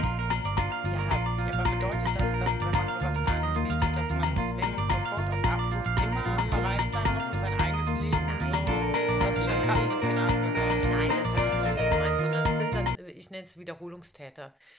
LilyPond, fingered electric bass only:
\new Staff \with { instrumentName = "Fingered electric bass" } { \clef bass \time 4/4 \key bes \major \tempo 4 = 111 bes,,8. g,,8 r16 g,,8 bes,,8. bes,,8. bes,,8 | bes,,8. g,,8 r16 d,8 ees,8. ees,8. ees,8 | bes,,8. g,,8 r16 g,,8 bes,,8. bes,,8. bes,,8 | bes,,8. g,,8 r16 g,,8 ees,8. ees,8. ees,8 |
bes,,8 r16 bes,,8 bes,,8 bes,8 r16 bes,4 bes,,8 | bes,,8 r16 bes,,8 bes,,8 bes,,16 ees,8 ees4 ces,8 | }